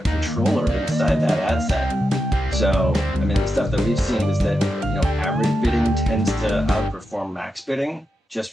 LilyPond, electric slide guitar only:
\new Staff \with { instrumentName = "Electric slide guitar" } { \time 4/4 \key g \minor \tempo 4 = 145 r4 d''4 ees''4. f''8 | g''4 g''4 d''4 c''8. r16 | r4 \tuplet 3/2 { c''4~ c''16 c''16 } d''4. f''8 | g''8 a''4 g''2 r8 |
g''8 r2. r8 | }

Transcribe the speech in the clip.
controller inside that ad set. So, I mean, the stuff that we've seen is that, you know, average bidding tends to outperform max bidding just